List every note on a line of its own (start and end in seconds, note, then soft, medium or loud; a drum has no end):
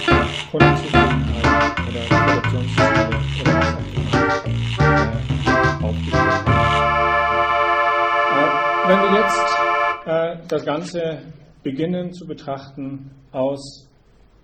0.08 0.23 D2 medium
0.08 0.21 D4 medium
0.08 0.16 F4 loud
0.08 0.21 F4 loud
0.08 0.21 A4 loud
0.08 high conga medium
0.08 high timbale loud
0.08 long guiro loud
0.60 0.73 D2 medium
0.60 0.71 D4 medium
0.60 0.71 F4 medium
0.60 0.68 F4 loud
0.60 0.71 A4 medium
0.60 high conga loud
0.60 high timbale loud
0.60 long guiro loud
0.93 1.06 D2 medium
0.93 1.05 D4 loud
0.93 1.05 F4 loud
0.93 1.03 F4 medium
0.93 1.05 A4 loud
0.93 high conga loud
0.93 high timbale loud
0.93 long guiro loud
1.10 1.64 D2 medium
1.10 high conga soft
1.10 high timbale medium
1.10 long guiro medium
1.27 high conga medium
1.43 1.67 D4 medium
1.43 1.67 F4 medium
1.43 1.67 A4 loud
1.43 high conga medium
1.43 high timbale medium
1.43 short guiro medium
1.61 high timbale medium
1.61 short guiro medium
1.77 2.04 F2 medium
1.77 high conga soft
1.77 high timbale medium
1.77 long guiro medium
2.10 2.38 A1 medium
2.10 2.34 D4 medium
2.10 2.34 F4 medium
2.10 2.34 A4 medium
2.10 high conga medium
2.10 high timbale medium
2.10 low timbale medium
2.10 short guiro medium
2.28 high timbale medium
2.28 short guiro medium
2.44 2.98 A1 medium
2.44 high conga soft
2.44 high timbale medium
2.44 long guiro medium
2.77 3.01 C#4 medium
2.77 3.01 E4 medium
2.77 3.01 A4 loud
2.77 high conga medium
2.77 high timbale medium
2.77 short guiro medium
2.94 high conga medium
2.94 high timbale medium
2.94 short guiro medium
3.11 3.38 C#2 medium
3.11 high conga soft
3.11 high timbale medium
3.11 long guiro medium
3.45 3.72 E2 loud
3.45 3.68 C#4 medium
3.45 3.68 E4 medium
3.45 3.69 A4 medium
3.45 high conga medium
3.45 high timbale medium
3.45 low timbale medium
3.45 short guiro medium
3.62 high timbale medium
3.62 short guiro medium
3.78 4.32 G1 medium
3.78 high conga soft
3.78 long guiro medium
3.97 high conga medium
4.12 4.35 D4 medium
4.12 4.36 G4 medium
4.12 4.36 A#4 medium
4.12 high conga medium
4.12 short guiro medium
4.30 short guiro medium
4.46 4.72 A#1 medium
4.46 high conga soft
4.46 long guiro medium
4.78 5.06 D2 medium
4.78 5.02 D4 medium
4.78 5.02 G4 medium
4.78 5.03 A#4 medium
4.78 high conga medium
4.78 short guiro medium
4.96 short guiro medium
5.13 5.66 C2 medium
5.13 high conga soft
5.13 long guiro medium
5.30 high conga medium
5.45 5.69 E4 medium
5.45 5.69 G4 medium
5.45 5.69 C5 medium
5.45 high conga medium
5.45 short guiro medium
5.63 high conga medium
5.63 short guiro medium
5.80 6.07 E2 medium
5.80 high conga soft
5.80 long guiro medium
6.12 6.40 G2 medium
6.12 6.36 E4 medium
6.12 6.36 G4 medium
6.12 6.37 C5 medium
6.12 high conga medium
6.12 short guiro medium
6.30 short guiro medium
6.46 10.61 D2 medium
6.46 9.91 F4 medium
6.46 9.91 A4 medium
6.46 9.91 D5 medium
6.46 low conga medium
6.46 long guiro medium